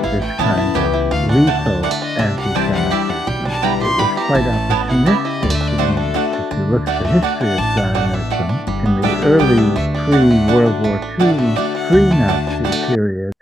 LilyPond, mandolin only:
\new Staff \with { instrumentName = "Mandolin" } { \time 3/4 \key d \mixolydian \tempo 4 = 166 r4 <b e' cis'' a''>16 r8. <b e' cis'' a''>16 r8. | r4 <a fis' d'' fis''>16 r8. <a fis' d'' fis''>16 r8. | r4 <c' e' d'' g''>16 r8. <c' e' d'' g''>16 r8. | r4 <b e' b' g''>16 r8. <b e' b' g''>16 r8. |
r4 <b e' cis'' a''>16 r8. <b e' cis'' a''>16 r8. | r4 <a fis' d'' fis''>16 r8. <a fis' d'' fis''>16 r8. | r4 <a fis' d'' fis''>16 r8. <a fis' d'' fis''>16 r8. | r4 <a fis' d'' fis''>16 r8. <a fis' d'' fis''>16 r8. |
r4 <b g' d'' g''>16 r8. <b g' d'' g''>16 r8. | r4 <a fis' d'' fis''>16 r8. <a fis' d'' fis''>16 r8. | r4 <a fis' d'' fis''>16 r8. <a fis' d'' fis''>16 r8. | r4 <a fis' d'' fis''>16 r8. <a fis' d'' fis''>16 r8. | }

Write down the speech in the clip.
this kind of lethal anti Semitism it was quite opportunistic. And if you look at the history of Zionism, in the early pre World War II, pre Nazi period,